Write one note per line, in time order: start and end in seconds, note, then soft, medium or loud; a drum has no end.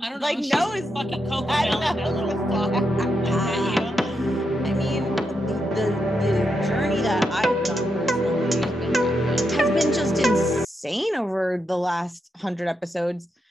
0.53 5.67 E2 medium
0.53 3.95 B2 medium
0.53 5.67 G3 medium
0.53 10.65 E4 medium
0.53 kick loud
0.63 10.65 A4 medium
0.94 10.65 D5 medium
1.70 10.65 G4 medium
1.70 kick medium
3.77 kick medium
3.98 5.69 C3 medium
3.98 kick loud
5.18 kick medium
5.71 7.42 D2 medium
5.71 7.42 A2 medium
5.71 7.42 G3 medium
7.22 kick loud
7.44 10.65 E2 medium
7.44 10.65 B2 medium
7.44 10.65 G3 medium
7.44 8.00 B4 loud
7.44 kick loud
7.65 closed hi-hat medium
7.77 closed hi-hat soft
8.08 8.87 B4 medium
8.08 closed hi-hat medium
8.52 closed hi-hat medium
8.63 kick medium
8.95 9.51 B4 medium
8.95 closed hi-hat medium
9.38 closed hi-hat medium
9.49 closed hi-hat soft
9.59 10.16 D5 medium
9.81 closed hi-hat medium
10.24 10.65 B4 medium
10.24 closed hi-hat medium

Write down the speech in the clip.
I don't know. Like, she's no is fucking cocoa bad melon, that little fuck. I bet I mean, the the the journey that I've been on It's personally been rough. Yeah. has been just insane over the last hundred episodes.